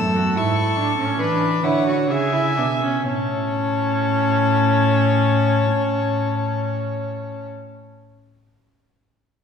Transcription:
0, 0, Header, 1, 5, 480
1, 0, Start_track
1, 0, Key_signature, 3, "major"
1, 0, Tempo, 825309
1, 700, Tempo, 895522
1, 1180, Tempo, 1000000
1, 1648, Time_signature, 4, 2, 24, 8
1, 4703, End_track
2, 0, Start_track
2, 0, Title_t, "Violin"
2, 0, Program_c, 0, 40
2, 0, Note_on_c, 0, 88, 103
2, 214, Note_on_c, 0, 85, 93
2, 222, Note_off_c, 0, 88, 0
2, 695, Note_on_c, 0, 83, 88
2, 704, Note_off_c, 0, 85, 0
2, 932, Note_on_c, 0, 78, 86
2, 940, Note_off_c, 0, 83, 0
2, 1172, Note_on_c, 0, 80, 88
2, 1180, Note_off_c, 0, 78, 0
2, 1640, Note_off_c, 0, 80, 0
2, 1643, Note_on_c, 0, 81, 99
2, 3759, Note_off_c, 0, 81, 0
2, 4703, End_track
3, 0, Start_track
3, 0, Title_t, "Violin"
3, 0, Program_c, 1, 40
3, 0, Note_on_c, 1, 69, 101
3, 678, Note_off_c, 1, 69, 0
3, 699, Note_on_c, 1, 71, 84
3, 933, Note_on_c, 1, 73, 86
3, 941, Note_off_c, 1, 71, 0
3, 1182, Note_on_c, 1, 76, 88
3, 1189, Note_off_c, 1, 73, 0
3, 1640, Note_off_c, 1, 76, 0
3, 1643, Note_on_c, 1, 73, 83
3, 3759, Note_off_c, 1, 73, 0
3, 4703, End_track
4, 0, Start_track
4, 0, Title_t, "Viola"
4, 0, Program_c, 2, 41
4, 0, Note_on_c, 2, 57, 77
4, 91, Note_on_c, 2, 66, 79
4, 100, Note_off_c, 2, 57, 0
4, 206, Note_on_c, 2, 64, 78
4, 215, Note_off_c, 2, 66, 0
4, 449, Note_on_c, 2, 62, 83
4, 458, Note_off_c, 2, 64, 0
4, 564, Note_off_c, 2, 62, 0
4, 568, Note_on_c, 2, 61, 83
4, 694, Note_on_c, 2, 62, 98
4, 703, Note_off_c, 2, 61, 0
4, 931, Note_on_c, 2, 64, 84
4, 939, Note_off_c, 2, 62, 0
4, 1049, Note_off_c, 2, 64, 0
4, 1053, Note_on_c, 2, 66, 80
4, 1174, Note_off_c, 2, 66, 0
4, 1177, Note_on_c, 2, 68, 84
4, 1288, Note_on_c, 2, 64, 90
4, 1295, Note_off_c, 2, 68, 0
4, 1400, Note_off_c, 2, 64, 0
4, 1403, Note_on_c, 2, 62, 76
4, 1442, Note_off_c, 2, 62, 0
4, 1525, Note_on_c, 2, 61, 81
4, 1641, Note_off_c, 2, 61, 0
4, 1643, Note_on_c, 2, 61, 100
4, 3760, Note_off_c, 2, 61, 0
4, 4703, End_track
5, 0, Start_track
5, 0, Title_t, "Cello"
5, 0, Program_c, 3, 42
5, 0, Note_on_c, 3, 42, 88
5, 207, Note_off_c, 3, 42, 0
5, 211, Note_on_c, 3, 44, 77
5, 446, Note_off_c, 3, 44, 0
5, 449, Note_on_c, 3, 45, 74
5, 693, Note_off_c, 3, 45, 0
5, 696, Note_on_c, 3, 52, 90
5, 929, Note_off_c, 3, 52, 0
5, 932, Note_on_c, 3, 50, 86
5, 1179, Note_on_c, 3, 49, 92
5, 1186, Note_off_c, 3, 50, 0
5, 1410, Note_on_c, 3, 47, 83
5, 1417, Note_off_c, 3, 49, 0
5, 1644, Note_off_c, 3, 47, 0
5, 1647, Note_on_c, 3, 45, 92
5, 3763, Note_off_c, 3, 45, 0
5, 4703, End_track
0, 0, End_of_file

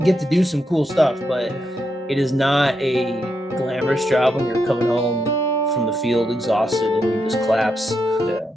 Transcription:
0, 0, Header, 1, 2, 480
1, 0, Start_track
1, 0, Tempo, 582977
1, 19, Time_signature, 12, 3, 24, 8
1, 6914, End_track
2, 0, Start_track
2, 0, Title_t, "Steel-string acoustic guitar"
2, 0, Program_c, 0, 25
2, 6, Note_on_c, 0, 38, 71
2, 19, Note_on_c, 0, 60, 57
2, 445, Note_off_c, 0, 38, 0
2, 735, Note_on_c, 0, 38, 76
2, 740, Note_on_c, 0, 54, 55
2, 991, Note_off_c, 0, 60, 0
2, 994, Note_on_c, 0, 60, 55
2, 1169, Note_off_c, 0, 38, 0
2, 1229, Note_off_c, 0, 54, 0
2, 1232, Note_on_c, 0, 54, 58
2, 1457, Note_on_c, 0, 38, 72
2, 1462, Note_off_c, 0, 60, 0
2, 1466, Note_on_c, 0, 60, 55
2, 1890, Note_off_c, 0, 38, 0
2, 2174, Note_off_c, 0, 54, 0
2, 2175, Note_on_c, 0, 38, 60
2, 2184, Note_on_c, 0, 54, 54
2, 2417, Note_off_c, 0, 60, 0
2, 2427, Note_on_c, 0, 60, 60
2, 2609, Note_off_c, 0, 38, 0
2, 2644, Note_off_c, 0, 54, 0
2, 2654, Note_on_c, 0, 54, 56
2, 2874, Note_off_c, 0, 60, 0
2, 2884, Note_on_c, 0, 38, 72
2, 2893, Note_on_c, 0, 60, 49
2, 3140, Note_on_c, 0, 69, 83
2, 3323, Note_off_c, 0, 38, 0
2, 3377, Note_off_c, 0, 69, 0
2, 3387, Note_on_c, 0, 69, 73
2, 3503, Note_off_c, 0, 69, 0
2, 3511, Note_on_c, 0, 69, 83
2, 3610, Note_on_c, 0, 38, 70
2, 3613, Note_off_c, 0, 69, 0
2, 3616, Note_on_c, 0, 65, 82
2, 3734, Note_off_c, 0, 65, 0
2, 3744, Note_on_c, 0, 65, 80
2, 3830, Note_off_c, 0, 65, 0
2, 3840, Note_on_c, 0, 65, 69
2, 3949, Note_off_c, 0, 65, 0
2, 3959, Note_on_c, 0, 65, 85
2, 4046, Note_off_c, 0, 38, 0
2, 4094, Note_off_c, 0, 65, 0
2, 4094, Note_on_c, 0, 62, 85
2, 4321, Note_off_c, 0, 62, 0
2, 4325, Note_on_c, 0, 38, 68
2, 4331, Note_on_c, 0, 62, 86
2, 4764, Note_off_c, 0, 38, 0
2, 5044, Note_off_c, 0, 54, 0
2, 5050, Note_on_c, 0, 38, 62
2, 5054, Note_on_c, 0, 54, 42
2, 5287, Note_off_c, 0, 60, 0
2, 5297, Note_on_c, 0, 60, 45
2, 5486, Note_off_c, 0, 38, 0
2, 5532, Note_off_c, 0, 62, 0
2, 5535, Note_on_c, 0, 69, 87
2, 5749, Note_off_c, 0, 60, 0
2, 5776, Note_off_c, 0, 54, 0
2, 5776, Note_off_c, 0, 69, 0
2, 5777, Note_on_c, 0, 45, 77
2, 5781, Note_on_c, 0, 65, 76
2, 5785, Note_on_c, 0, 57, 50
2, 6019, Note_off_c, 0, 65, 0
2, 6033, Note_on_c, 0, 60, 84
2, 6209, Note_off_c, 0, 45, 0
2, 6255, Note_off_c, 0, 60, 0
2, 6265, Note_on_c, 0, 60, 79
2, 6488, Note_on_c, 0, 45, 76
2, 6502, Note_off_c, 0, 60, 0
2, 6510, Note_on_c, 0, 69, 81
2, 6744, Note_off_c, 0, 69, 0
2, 6749, Note_on_c, 0, 65, 78
2, 6914, Note_off_c, 0, 45, 0
2, 6914, Note_off_c, 0, 57, 0
2, 6914, Note_off_c, 0, 65, 0
2, 6914, End_track
0, 0, End_of_file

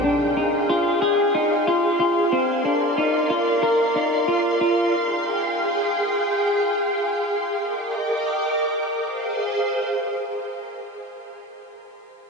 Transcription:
0, 0, Header, 1, 3, 480
1, 0, Start_track
1, 0, Tempo, 652174
1, 1706, Time_signature, 4, 2, 24, 8
1, 4106, Tempo, 668896
1, 5546, Tempo, 711744
1, 6986, Tempo, 763359
1, 8603, End_track
2, 0, Start_track
2, 0, Title_t, "String machine"
2, 0, Program_c, 0, 50
2, 0, Note_on_c, 0, 68, 75
2, 0, Note_on_c, 0, 77, 68
2, 0, Note_on_c, 0, 79, 65
2, 0, Note_on_c, 0, 84, 86
2, 1675, Note_off_c, 0, 79, 0
2, 1686, Note_off_c, 0, 68, 0
2, 1707, Note_on_c, 0, 70, 75
2, 1710, Note_on_c, 0, 74, 70
2, 3607, Note_off_c, 0, 70, 0
2, 3609, Note_off_c, 0, 74, 0
2, 3627, Note_on_c, 0, 68, 80
2, 3627, Note_on_c, 0, 79, 60
2, 5518, Note_off_c, 0, 77, 0
2, 5519, Note_off_c, 0, 84, 0
2, 5529, Note_off_c, 0, 68, 0
2, 5529, Note_off_c, 0, 79, 0
2, 5549, Note_on_c, 0, 70, 72
2, 5551, Note_on_c, 0, 79, 64
2, 5551, Note_on_c, 0, 86, 77
2, 5552, Note_on_c, 0, 75, 62
2, 6486, Note_off_c, 0, 70, 0
2, 6487, Note_off_c, 0, 79, 0
2, 6487, Note_off_c, 0, 86, 0
2, 6488, Note_off_c, 0, 75, 0
2, 6494, Note_on_c, 0, 84, 80
2, 6495, Note_on_c, 0, 72, 65
2, 6496, Note_on_c, 0, 77, 64
2, 6497, Note_on_c, 0, 68, 78
2, 7453, Note_off_c, 0, 72, 0
2, 7453, Note_off_c, 0, 84, 0
2, 7454, Note_off_c, 0, 68, 0
2, 7454, Note_off_c, 0, 77, 0
2, 8603, End_track
3, 0, Start_track
3, 0, Title_t, "Clean electric guitar"
3, 0, Program_c, 1, 27
3, 29, Note_on_c, 1, 62, 58
3, 268, Note_off_c, 1, 62, 0
3, 271, Note_on_c, 1, 63, 64
3, 509, Note_off_c, 1, 63, 0
3, 511, Note_on_c, 1, 65, 70
3, 746, Note_off_c, 1, 65, 0
3, 749, Note_on_c, 1, 68, 75
3, 987, Note_off_c, 1, 68, 0
3, 991, Note_on_c, 1, 63, 68
3, 1228, Note_off_c, 1, 63, 0
3, 1232, Note_on_c, 1, 65, 70
3, 1462, Note_off_c, 1, 65, 0
3, 1471, Note_on_c, 1, 65, 65
3, 1708, Note_off_c, 1, 65, 0
3, 1709, Note_on_c, 1, 60, 76
3, 1946, Note_off_c, 1, 60, 0
3, 1949, Note_on_c, 1, 62, 54
3, 2187, Note_off_c, 1, 62, 0
3, 2191, Note_on_c, 1, 63, 67
3, 2428, Note_off_c, 1, 63, 0
3, 2429, Note_on_c, 1, 65, 63
3, 2667, Note_off_c, 1, 65, 0
3, 2671, Note_on_c, 1, 70, 69
3, 2908, Note_off_c, 1, 70, 0
3, 2910, Note_on_c, 1, 63, 64
3, 3146, Note_off_c, 1, 63, 0
3, 3149, Note_on_c, 1, 65, 72
3, 3383, Note_off_c, 1, 65, 0
3, 3392, Note_on_c, 1, 65, 62
3, 3629, Note_off_c, 1, 65, 0
3, 8603, End_track
0, 0, End_of_file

